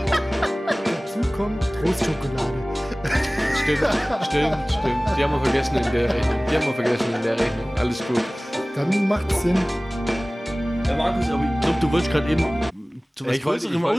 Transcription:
Already playing: C2 G3 A#3 D4 F4 G4 A#4 D5 F5
0.04 G3 A#3, kick, closed hi-hat
0.08 D4 A4
0.13 F4
0.31 snare
0.46 G4, closed hi-hat
0.70 snare
0.85 G5, snare, closed hi-hat
1.07 closed hi-hat
1.23 G1 A4, kick, closed hi-hat
1.61 A#1 G4, kick, closed hi-hat
1.85 snare
1.99 G1 G5, snare, closed hi-hat
2.22 closed hi-hat
2.37 G3 A#3 D4 A4, closed hi-hat
2.41 F4
2.75 G4, closed hi-hat
3.12 G1 C4 D4 C5 G5 D6, kick, closed hi-hat
3.18 D#4 G4
3.38 snare
3.54 A4, closed hi-hat
3.75 closed hi-hat
3.92 G4, snare, closed hi-hat
3.97 G5
4.30 G1 G5, closed hi-hat
4.69 A4 A5, kick, closed hi-hat
5.07 C2 G4, kick, closed hi-hat
5.45 C4 D#4 G5, snare, closed hi-hat
5.49 G4 G5
5.83 A4, closed hi-hat
5.87 D#5
6.20 C4 G4, kick, closed hi-hat
6.26 D#4 G4
6.47 snare
6.61 G5, closed hi-hat
6.85 snare
6.99 A4, snare, closed hi-hat
7.22 closed hi-hat
7.38 G1 G4, snare, closed hi-hat
7.77 G5, kick, closed hi-hat
8.00 snare
8.15 G3, snare, closed hi-hat
8.38 closed hi-hat
8.53 C4 D4 D#4 D5, closed hi-hat
8.57 G4
8.92 G5, closed hi-hat
9.16 D2
9.28 G1 G3 A#3 A4 F5, kick, closed hi-hat
9.33 D4 F4
9.55 snare
9.69 G4, closed hi-hat
9.91 closed hi-hat
10.07 D5 G5, snare, closed hi-hat
10.46 G1 A4, closed hi-hat
10.85 G4 F5, kick, closed hi-hat
11.22 C2 G5, kick, closed hi-hat
11.61 G3 A#3 D4 A4, snare, closed hi-hat
11.65 F4
11.99 G4 D5, closed hi-hat
12.36 G3 A#3 G5, kick, closed hi-hat
12.41 D4 F4 F5
12.61 snare

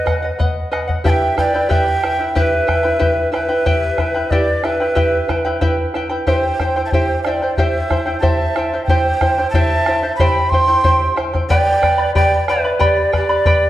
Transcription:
Already playing: B4 D#5
0.06 B4 D#5 F#5, bombo rim, bombo low
0.22 D#5 F#5
0.39 B4 D#5 F#5, bombo low
0.71 B4 D#5 F#5, bombo rim
0.88 D#5 F#5, bombo low
1.04 E4 G4 B4 E5 G5 A5, bombo low
1.10 G5
1.37 E4 B4 D5 E5 G5, bombo rim, bombo low
1.54 E4 B4 G5
1.69 E4 G4 B4 E5 G5, bombo low
2.03 E4 B4 E5 G5, bombo rim
2.18 E4 B4 G5
2.35 E4 G4 B4 E5 G5, bombo low
2.67 E4 B4 E5 G5, bombo rim, bombo low
2.83 E4 B4 G5
2.99 E4 G4 B4 E5 G5, bombo low
3.32 E4 B4 E5 G5, bombo rim
3.49 E4 B4 G5
3.66 E4 G4 B4 E5 G5, bombo low
3.98 E4 B4 E5 G5, bombo rim, bombo low
4.14 E4 B4 G5
4.31 E4 G4 B4 D5 E5 G5, bombo low
4.64 E4 B4 E5 G5, bombo rim
4.80 E4 B4 G5
4.95 E4 G4 B4 E5 G5, bombo low
5.28 E4 B4 E5 G5, bombo rim, bombo low
5.45 E4 B4 G5
5.61 E4 G4 B4 E5 G5, bombo low
5.94 E4 B4 E5 G5, bombo rim
6.09 E4 B4 G5
6.27 E4 G4 C5 E5 G5, bombo low
6.60 E4 C5 E5 G5, bombo rim, bombo low
6.76 E4 C5 G5
6.85 E5 A5
6.91 E4 G4 C5 E5 G5, bombo low
7.23 E4 C5 D5 E5 G5, bombo rim
7.27 G5
7.42 E4 C5 G5
7.56 E4 G4 C5 E5 G5, bombo low
7.90 E4 C5 E5 G5, bombo rim, bombo low
8.06 E4 C5 G5
8.20 E4 G4 C5 E5 G5 A5, bombo low
8.56 E4 C5 E5 G5, bombo rim
8.73 E4 C5 G5
8.85 C5 G5, bombo low
8.89 E4 G4 C5 E5 G5
9.21 E4 C5 E5 G5, bombo rim, bombo low
9.38 E4 C5 G5
9.50 E5 A5, bombo low
9.55 E4 G4 C5 E5 G5
9.86 E4 C5 E5 G5, bombo rim
10.03 E4 C5 G5
10.16 G4 E5 G5 B5, bombo low
10.20 E4 C5 G5
10.50 E4 E5 G5 C6, bombo low
10.54 C5 G5
10.68 E4 C5 G5
10.84 E4 G4 C5 E5 G5, bombo low
11.16 E4 C5 E5 G5, bombo rim
11.33 E4 C5 G5, bombo low
11.49 G4 B4 D5 G5 B5, bombo low
11.82 B4 D5 G5 B5, bombo rim, bombo low
11.98 B4 D5 B5
12.15 G4 B4 D5 G5 B5, bombo low
12.48 B4 D5 E5 G5 B5, bombo rim
12.64 B4 D5 B5
12.79 G4 B4 D5 G5 B5, bombo low
13.12 B4 D5 G5 B5, bombo rim, bombo low
13.16 G4
13.29 B4 D5 B5
13.45 G4 B4 D5 G5 B5, bombo low

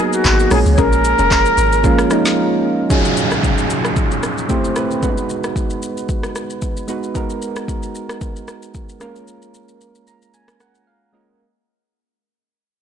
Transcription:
Already playing: F#3 A#3
0.00 B3 D#4 G#4
0.06 G#4
0.13 F#4, shaker
0.25 G#1, kick, clap, shaker
0.39 shaker
0.50 A#1 F3 G#3 A#3 C#4 F#4 G#4 A#4, cross-stick, open hi-hat, shaker
0.59 G#4
0.66 C#2, shaker
0.72 C#5
0.78 A#1 C#4 G#4 A#4, kick, shaker
0.92 shaker
1.05 shaker
1.19 F1 C#4 G#4 A#4, shaker
1.31 kick, clap, shaker
1.46 shaker
1.58 G#1, shaker
1.73 shaker
1.83 F3 G#3 A#3 C#4 F4, kick, shaker
1.98 cross-stick, shaker
2.10 F3 G#3 A#3 C#4 D#4, cross-stick, shaker
2.25 snare, shaker
2.89 F#3 C#4 D#4 F4 G#4, kick, downlifter, shaker
3.05 shaker
3.17 shaker
3.31 cross-stick, shaker
3.43 kick, shaker
3.58 shaker
3.70 shaker
3.85 cross-stick, shaker
3.96 kick, shaker
4.11 shaker
4.23 cross-stick, shaker
4.38 shaker
4.49 A3 C4 E4 G4 C5, kick, shaker
4.64 shaker
4.75 A3 C4 E4 G4 B4, cross-stick, shaker
4.91 shaker
5.02 G#3 B3 C#4 F#4 B4, kick, shaker
5.09 D#4
5.17 shaker
5.30 shaker
5.44 cross-stick, shaker
5.56 kick, shaker
5.70 shaker
5.83 shaker
5.97 shaker
6.09 kick, shaker
6.23 cross-stick, shaker
6.36 cross-stick, shaker
6.50 shaker
6.62 kick, shaker
6.77 shaker
6.88 G#3 B3 D#4 F#4 B4, shaker
7.03 shaker
7.14 G#3 B3 D#4 F#4 A#4, kick, shaker
7.30 shaker
7.42 shaker
7.56 cross-stick, shaker
7.68 kick, shaker
7.83 shaker
7.95 shaker
8.09 cross-stick, shaker
8.21 kick, shaker
8.36 shaker
8.48 cross-stick, shaker
8.63 shaker
8.74 kick, shaker
8.89 shaker
9.00 G#3 A#3 C#4 F4 A#4, cross-stick, shaker
9.16 shaker
9.28 shaker
9.42 shaker
9.54 shaker
9.68 shaker
9.81 shaker
9.95 shaker
10.07 A#5, shaker
10.22 shaker
10.34 G#5, shaker
10.48 cross-stick, shaker
10.60 F#5, cross-stick, shaker
10.75 shaker
10.87 F5
11.12 G#3 A#3 C#4 F4 A#4 D#5

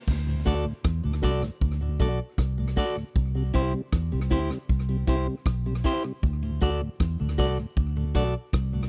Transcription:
0.07 D2, kick, crash
0.27 D2 A2
0.45 D2 A3 D4 F#4 A4 D5, kick, closed hi-hat
0.65 D2 A2
0.84 E2, kick, cross-stick
1.04 D2 A2
1.22 C2 A3 D4 F#4 A4 D5, kick, closed hi-hat
1.42 D2 A2, cross-stick
1.61 D2, kick
1.81 D2 A2
2.00 B1 A3 D4 F#4 A4 D5, kick, closed hi-hat
2.38 C2, kick, cross-stick
2.58 D2 A2
2.76 A3 D4 F#4 A4 D5, kick, closed hi-hat
2.96 D2 A2
3.16 C2, kick
3.35 C3 G3
3.53 C2 C4 E4 G4 C5, kick, closed hi-hat
3.74 C3 G3
3.92 E2, kick, cross-stick
4.12 C2 C3 G3
4.30 D2 C4 E4 G4 C5, kick, closed hi-hat
4.50 C3 G3, cross-stick
4.69 C2, kick
4.89 C3 G3
5.07 C2 C4 E4 G4 C5, kick, closed hi-hat
5.27 C3 G3
5.46 B1, kick, cross-stick
5.66 C3 G3
5.84 C4 E4 G4 C5, kick, closed hi-hat
6.04 C3 G3, muted clean electric guitar stroke
6.23 D2, kick
6.43 D2 A2
6.61 D2 A3 D4 F#4 A4 D5, kick, closed hi-hat
6.82 D2 A2
7.00 E2, kick, cross-stick
7.20 D2 A2
7.38 C2 A3 D4 F#4 A4 D5, kick, closed hi-hat
7.58 D2 A2
7.77 D2, kick
7.97 D2 A2
8.15 B1 A3 D4 F#4 A4 D5, kick, closed hi-hat
8.53 C2, kick, cross-stick
8.73 D2 A2

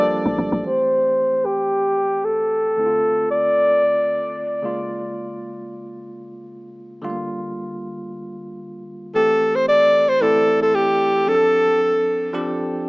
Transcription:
Already playing: F3 G3 A#3 D4 G4 A4 D5
0.26 A1
0.39 G1
0.52 A1
0.65 E3 A3 C4 G4 C5
1.45 G4
2.25 A4
2.77 D3 A3 C4 E4
2.86 F4
3.31 D5
4.62 C#3 G#3 A#3 F4
7.02 D3 G3 A3 F4
7.10 A#3
9.15 E3 A3 C4 G4 A4
9.55 C5
9.69 D5
10.09 C5
10.21 E3 A3 C4 E4 A4
10.62 A4
10.75 G4
11.27 F3 C4 D4 G#4 A4
11.35 A4
12.33 F3 C4 D4 G4

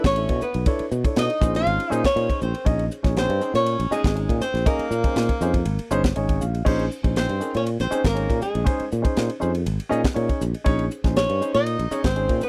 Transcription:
0.04 A1 C#4 C#5, kick, snare, ride
0.16 D4 E4 A4 E5, ride
0.29 B2, kick, ride
0.41 B3 B4, muted fretless electric bass stroke, hi-hat pedal
0.54 B1 A4 D5, ride
0.66 D4 E4 A4 C#5, kick, ride
0.79 muted fretless electric bass stroke, ride
0.91 B2, hi-hat pedal
1.04 D4 E4 A4 C#5, kick, ride
1.16 B2 D#4 D#5, snare, ride
1.30 ride
1.41 A#1 C#4 D#4 G#4 C5, kick, hi-hat pedal
1.55 F4 F5, snare, ride
1.67 G#1, ride
1.80 muted fretless electric bass stroke, ride
1.90 A#2 C#4 D#4 G#4 C5, hi-hat pedal
2.04 C#4 G#4 C#5, kick, snare, ride
2.15 A#2 C#4 D#4 G#4 C5, ride
2.29 kick, ride
2.41 A#1 C4 C5, hi-hat pedal
2.54 G#4 A#4, ride
2.65 A#1 C#4 D#4 G#4 D#5, kick, ride
2.79 ride
2.90 G#4 C#5, hi-hat pedal
3.03 A#1 C#4 D#4 G#4 C#5, kick, snare, ride
3.17 C4 C5, snare, ride
3.29 G2, ride
3.41 C#4 D#4 G#4 C5, hi-hat pedal
3.54 A#2 C#4 G#4 A#4 C#5, snare, ride
3.66 ride
3.79 A#1, ride
3.91 G#3 C#4 D#4 G#4 D#5, muted fretless electric bass stroke, hi-hat pedal
4.04 G#1 G#4, kick, snare, ride
4.15 C#4 D#4 G#4 D#5, ride
4.29 A#2, kick, ride
4.41 C4 C5, muted fretless electric bass stroke, hi-hat pedal
4.54 A#1 G#4 A#4, snare, ride
4.66 A#3 C#4 D#4 G#4 A#4 D#5, kick, ride
4.79 muted fretless electric bass stroke, ride
4.91 A#2, hi-hat pedal
5.04 C#4 D#4 G#4 C5, kick, ride
5.16 A#2, snare, ride
5.29 kick, ride
5.41 F2 C#4 D#4 G#4 C5, hi-hat pedal
5.54 G#4, kick, ride
5.65 G#1, ride
5.79 muted fretless electric bass stroke, ride
5.91 G1 C#4 D#4 G#4 C5 C#5, hi-hat pedal
6.04 G#4 C5, kick, snare, ride
6.16 G#1 C#4 D#4 G#4 C#5 D#5, ride
6.29 kick, ride
6.41 A#1 F5, hi-hat pedal
6.53 G#4 D#5, ride
6.65 A#1 C#4 D#4 G#4 C5, kick, crash
6.79 ride
6.90 G#4 C5, hi-hat pedal
7.03 A#1 C#4 D#4 G#4 C5, kick, ride
7.16 C4 C5, snare, ride
7.29 G2, ride
7.40 C#4 D#4 G#4 A#4, hi-hat pedal
7.54 A#2 C#4 G#4 C#5, ride
7.66 ride
7.80 A#1 C4 C5, snare, ride
7.91 C#4 D#4 G#4 C5, hi-hat pedal
8.04 G#1 G#4 A#4, kick, snare, ride
8.08 A#3
8.14 C#4 D#4 G#4 C#5, ride
8.30 A#2, kick, ride
8.42 G#3 G#4, muted fretless electric bass stroke, hi-hat pedal
8.53 A#1 G#4 C5, ride
8.64 C#4 D#4 G#4 C5, kick, ride
8.80 muted fretless electric bass stroke, ride
8.90 A#2 G#4 C#5, hi-hat pedal
9.02 C#4 D#4 G#4 C5, kick, ride
9.17 A#2, snare, ride
9.30 ride
9.40 F2 C#4 D#4 G#4 C5, hi-hat pedal
9.53 G#4 A#4, ride
9.66 G#1, ride
9.80 muted fretless electric bass stroke, ride
9.89 A#2 C#4 D#4 G#4 D#5, hi-hat pedal
10.04 kick, snare, ride
10.14 A#2 C#4 D#4 G#4 C#5, ride
10.29 kick, ride
10.41 A#1, hi-hat pedal
10.54 G#4 D#5, ride
10.64 A#1 C#4 D#4 G#4 C#5, kick, ride
10.79 ride
10.91 G#4 C5, hi-hat pedal
11.04 A#1 C#4 D#4 G#4 C5, kick, snare, ride
11.16 C#4 C#5, snare, ride
11.29 G2, ride
11.40 C#4 D#4 G#4 C5, hi-hat pedal
11.54 A#2 D#4 D#5, snare, ride
11.66 ride
11.79 A#1, ride
11.91 C#4 D#4 G#4 C#5, hi-hat pedal
12.04 G#1 C4 C5, kick, snare, ride
12.16 C#4 D#4 G#4 C5, ride
12.29 A#2, kick, ride
12.41 B3 B4, muted fretless electric bass stroke, hi-hat pedal

